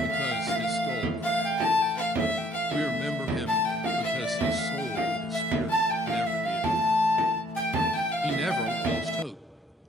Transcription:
Already playing: hurdy-gurdy A2 E3, recorder E5
0.11 fiddle F5
0.31 recorder G5
0.47 fiddle F5, recorder F5, frame drum
0.56 recorder E5
0.61 fiddle F5, recorder F5
0.67 frame drum
0.89 recorder E5
1.03 frame drum
1.23 fiddle F5, recorder F5
1.44 recorder G5
1.59 fiddle A5, frame drum
1.64 recorder A5
1.78 frame drum
1.82 recorder G5
1.97 fiddle F5, recorder F5
2.16 fiddle E5, recorder E5, frame drum
2.38 recorder G5
2.53 fiddle F5, recorder F5, frame drum
2.70 fiddle E5, recorder E5, frame drum
2.91 frame drum
3.10 frame drum
3.28 hurdy-gurdy A2 E3, frame drum
3.47 fiddle A5, recorder A5
3.65 fiddle G5, recorder G5
3.84 fiddle F5, recorder F5, frame drum
4.02 fiddle E5, recorder E5, frame drum
4.20 fiddle D5, recorder D5
4.39 fiddle E5, recorder E5, frame drum
4.58 fiddle F5
4.78 fiddle G5, recorder G5
4.95 fiddle F5, recorder F5, frame drum
5.15 frame drum
5.32 fiddle E5, recorder E5
5.51 frame drum
5.69 fiddle A5, recorder A5
5.89 fiddle G5, recorder G5
6.06 fiddle F5, recorder F5, frame drum
6.25 fiddle E5, recorder E5, frame drum
6.44 fiddle F5, recorder F5
6.64 recorder A5, fiddle A5, frame drum
6.82 frame drum
7.18 frame drum
7.37 frame drum
7.55 fiddle G5, recorder G5
7.74 hurdy-gurdy A2 E3, fiddle A5, recorder A5, frame drum
7.94 fiddle G5, recorder G5
8.12 fiddle F5, recorder F5
8.29 fiddle E5, recorder E5, frame drum
8.48 fiddle G5, recorder G5
8.68 fiddle F5, recorder F5
8.85 fiddle E5, recorder E5, frame drum
9.05 fiddle E5, recorder E5

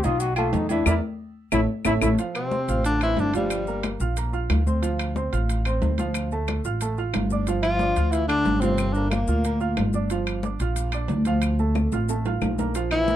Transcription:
0.04 upright bass B1, grand piano D#4 D#5 D#6, trombone F4, low agogo, maracas
0.20 trombone F#4, high conga, low agogo, maracas
0.36 grand piano A3 A4 A5, trombone F4, high conga, low agogo, claves, maracas
0.53 upright bass E2, trombone D#4, high conga, low timbale, maracas
0.69 grand piano E3 E4 E5, trombone D4, high conga, low agogo, maracas
0.86 upright bass E2, trombone E4, grand piano A#4 D5 E5, high conga, high timbale, claves, maracas
1.52 upright bass A1, trombone E4, grand piano A4 C#5 E5, high conga, high timbale, claves, maracas
1.85 upright bass A1, trombone E4, grand piano A4 C#5 E5, high conga, high timbale, claves, maracas
2.01 upright bass A1, trombone E4, grand piano A4 C#5 E5, high conga, high timbale, claves, maracas
2.18 grand piano F3 F4 F5, high conga, high timbale, maracas
2.35 trombone C3, tenor saxophone C4, high conga, high timbale, claves, maracas
2.51 grand piano C4 C5 C6, high conga, low timbale, maracas
2.68 upright bass A1, grand piano F4 F5 F6, high timbale, maracas
2.84 trombone D3, tenor saxophone D4, high conga, high timbale, maracas
3.01 trombone E3, grand piano C4 C5 C6, tenor saxophone E4, high conga, high timbale, claves, maracas
3.17 upright bass G1, trombone D3, tenor saxophone D4, high conga, low timbale, maracas
3.34 trombone G2, grand piano F3 F4 F5, tenor saxophone G3, high conga, high timbale, maracas
3.50 high conga, high timbale, claves, maracas
3.67 grand piano A#3 A#4 A#5, high conga, maracas
3.83 high conga, high timbale, low timbale, claves, maracas
4.00 upright bass A#1, grand piano F4 F5 F6, high conga, maracas
4.17 grand piano A#3 A#4 A#5, high conga, high timbale, maracas
4.33 grand piano F4 F5 F6, high conga, maracas
4.50 upright bass D2, high conga, high timbale, low timbale, claves, maracas
4.66 grand piano C4 C5 C6, high conga, maracas
4.82 grand piano F3 F4 F5, high timbale, maracas
4.99 high conga, high timbale, claves, maracas
5.16 grand piano C4 C5 C6, high conga, low timbale, maracas
5.32 upright bass A1, grand piano F4 F5 F6, high timbale, maracas
5.49 high conga, high timbale, maracas
5.65 grand piano C4 C5 C6, high conga, high timbale, claves, maracas
5.82 upright bass D2, high conga, low timbale, maracas
5.98 grand piano F3 F4 F5, high conga, high timbale, maracas
6.14 high conga, high timbale, claves, maracas
6.31 grand piano A3 A4 A5, high conga, maracas
6.48 high conga, high timbale, low timbale, claves, maracas
6.64 upright bass A1, grand piano F4 F5 F6, high conga, maracas
6.81 grand piano A3 A4 A5, high conga, high timbale, maracas
6.97 grand piano F4 F5 F6, high conga, maracas
7.14 upright bass G1, high conga, high timbale, low timbale, claves, maracas
7.30 grand piano D4 D5 D6, high conga, maracas
7.47 grand piano F3 F4 F5, high conga, high timbale, maracas
7.63 trombone F3, tenor saxophone F4, high conga, high timbale, claves, maracas
7.79 grand piano D4 D5 D6, high conga, low timbale, maracas
7.96 upright bass D2, grand piano F4 F5 F6, high timbale, maracas
8.11 trombone E3, tenor saxophone E4, high conga, high timbale, maracas
8.27 trombone D3, tenor saxophone D4, grand piano D4 D5 D6, high conga, high timbale, claves, maracas
8.45 upright bass G1, high conga, low timbale, maracas
8.60 trombone C3, grand piano F3 F4 F5, tenor saxophone C4, high conga, high timbale, maracas
8.78 high timbale, claves, maracas
8.93 trombone D3, grand piano A#3 A#4 A#5, tenor saxophone D4, high conga, maracas
9.10 trombone A#2, tenor saxophone A#3, high conga, high timbale, low timbale, claves, maracas
9.27 upright bass D2, grand piano F4 F5 F6, high conga, maracas
9.44 grand piano A#3 A#4 A#5, high conga, high timbale, maracas
9.60 grand piano F4 F5 F6, high conga, maracas
9.77 upright bass G1, high conga, high timbale, low timbale, claves, maracas
9.93 grand piano D4 D5 D6, high conga, maracas
10.10 grand piano F3 F4 F5, high conga, high timbale, maracas
10.27 high conga, high timbale, claves, maracas
10.43 grand piano D4 D5 D6, high conga, low timbale, maracas
10.59 upright bass A#1, grand piano F4 F5 F6, high timbale, maracas
10.76 high conga, high timbale, maracas
10.92 grand piano D4 D5 D6, high conga, high timbale, claves, maracas
11.08 upright bass D2, high conga, low timbale, maracas
11.25 grand piano F3 F4 F5, high conga, high timbale, maracas
11.42 high conga, high timbale, claves, maracas
11.59 grand piano A3 A4 A5, high conga, maracas
11.75 high conga, high timbale, claves, maracas
11.92 upright bass A1, grand piano F4 F5 F6, high conga, high timbale, maracas
12.09 grand piano A3 A4 A5, high conga, high timbale, maracas
12.25 grand piano F4 F5 F6, high conga, low timbale, maracas
12.41 upright bass A#1, high conga, low timbale, claves, maracas
12.58 grand piano A#3 A#4 A#5, high conga, low timbale, maracas
12.75 grand piano F3 F4 F5, high timbale, maracas
12.91 trombone E3, tenor saxophone E4, high conga, high timbale, claves, maracas
13.08 grand piano A#3 A#4 A#5, high conga, low timbale, maracas

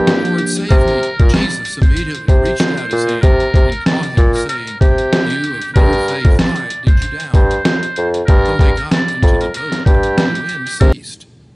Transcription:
Already playing: bassoon G2, tine electric piano F3 A#3 D4 G4, string section G3 D4 G4 A#4, muted trumpet G4
0.07 snare, closed hi-hat
0.25 closed hi-hat
0.38 closed hi-hat
0.56 closed hi-hat
0.70 bassoon C3, muted trumpet A#4, kick, closed hi-hat
0.88 closed hi-hat
1.03 closed hi-hat
1.19 bassoon A#2, kick, closed hi-hat
1.34 muted trumpet D5, snare, closed hi-hat
1.50 closed hi-hat
1.65 closed hi-hat
1.82 muted trumpet C5, kick, closed hi-hat
1.97 closed hi-hat
2.15 closed hi-hat
2.27 bassoon C3, muted trumpet C5, kick, closed hi-hat
2.45 closed hi-hat
2.60 snare, closed hi-hat
2.77 closed hi-hat
2.91 bassoon A#2, closed hi-hat
3.09 closed hi-hat
3.21 bassoon C3, muted trumpet A#4, kick, closed hi-hat
3.40 closed hi-hat
3.54 bassoon C3, kick, closed hi-hat
3.72 closed hi-hat
3.86 muted trumpet D5, snare, closed hi-hat
4.03 closed hi-hat
4.17 bassoon A#2, kick, closed hi-hat
4.35 muted trumpet A#4, closed hi-hat
4.49 muted trumpet A#4, closed hi-hat
4.67 closed hi-hat
4.81 bassoon C3, muted trumpet G4, kick, closed hi-hat
4.98 closed hi-hat
5.13 snare, closed hi-hat
5.30 closed hi-hat
5.44 closed hi-hat
5.62 closed hi-hat
5.74 bassoon G2, muted trumpet A#4, kick, closed hi-hat
5.93 closed hi-hat
6.08 closed hi-hat
6.25 bassoon F2, kick, closed hi-hat
6.39 muted trumpet D5, snare, closed hi-hat
6.56 closed hi-hat
6.70 closed hi-hat
6.86 muted trumpet C5, kick, closed hi-hat
7.02 closed hi-hat
7.20 closed hi-hat
7.34 bassoon G2, muted trumpet C5, kick, closed hi-hat
7.51 closed hi-hat
7.65 snare, closed hi-hat
7.83 closed hi-hat
7.96 bassoon F2, closed hi-hat
8.14 closed hi-hat
8.26 bassoon G2, muted trumpet A#4, kick, closed hi-hat
8.45 closed hi-hat
8.59 bassoon G2, kick, closed hi-hat
8.77 closed hi-hat
8.91 muted trumpet D5, snare, closed hi-hat
9.08 closed hi-hat
9.23 bassoon F2, kick, closed hi-hat
9.41 muted trumpet A#4, closed hi-hat
9.54 muted trumpet A#4, closed hi-hat
9.72 snare, closed hi-hat
9.85 bassoon G2, muted trumpet G4, kick, closed hi-hat
10.03 closed hi-hat
10.18 snare, closed hi-hat
10.35 closed hi-hat
10.49 closed hi-hat
10.67 closed hi-hat
10.80 string section C3 D#3 A#3 D4, bassoon C3, tine electric piano D#3 C4 D4 A#4, muted trumpet A#4, kick, closed hi-hat

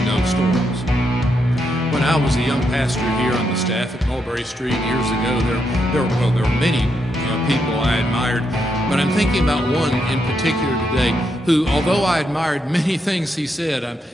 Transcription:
Already playing: fingered electric bass B1, distorted electric guitar B2
0.17 fingered electric bass F#2, distorted electric guitar F#3, kick, ride
0.53 fingered electric bass B1, distorted electric guitar B2, snare, ride
0.87 fingered electric bass B1, distorted electric guitar B2, kick, ride
1.22 fingered electric bass B1, distorted electric guitar B2, kick, ride
1.56 fingered electric bass E2, distorted electric guitar E3, ride
1.92 fingered electric bass D2, distorted electric guitar D3, snare, ride
2.27 fingered electric bass B1, distorted electric guitar B2, kick, ride
2.62 fingered electric bass B1, distorted electric guitar B2, kick, ride
2.94 fingered electric bass A1, distorted electric guitar A2, ride
3.28 fingered electric bass F#2, distorted electric guitar F#3
3.32 snare, ride
3.67 ride
4.01 kick, ride
4.37 ride
4.69 fingered electric bass A1, distorted electric guitar A2, snare, ride
5.06 ride
5.39 fingered electric bass B1, distorted electric guitar B2, kick, ride
5.74 fingered electric bass F#2, distorted electric guitar F#3, kick, ride
6.08 fingered electric bass B1, distorted electric guitar B2, snare, ride
6.43 fingered electric bass B1, distorted electric guitar B2, kick, ride
6.79 fingered electric bass B1, distorted electric guitar B2, kick, ride
7.13 fingered electric bass E2, distorted electric guitar E3, ride
7.49 fingered electric bass D2, distorted electric guitar D3, snare, ride
7.84 fingered electric bass B1, distorted electric guitar B2, kick, ride
8.18 fingered electric bass B1, distorted electric guitar B2, high tom
8.36 high tom
8.53 fingered electric bass A1, distorted electric guitar A2, high tom
8.73 snare
8.87 fingered electric bass F#2, distorted electric guitar F#3, mid tom
9.08 snare
9.23 fingered electric bass B2, distorted electric guitar B3, kick
9.41 kick
9.58 mid tom
9.75 mid tom
9.89 fingered electric bass B1, distorted electric guitar B2, mid tom
10.09 mid tom
10.26 fingered electric bass A2, distorted electric guitar A3, floor tom
10.45 snare
10.62 floor tom
10.79 floor tom
10.96 fingered electric bass B1, distorted electric guitar B2 F#3 B3, kick, snare
11.66 fingered electric bass B1, distorted electric guitar B2 F#3 B3, kick, crash

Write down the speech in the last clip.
no storms. When I was a young pastor here on the staff at Mulberry Street years ago, there, there well, there were many uh, people I admired, but I'm thinking about one in particular today who, although I admired many things he said, I'm,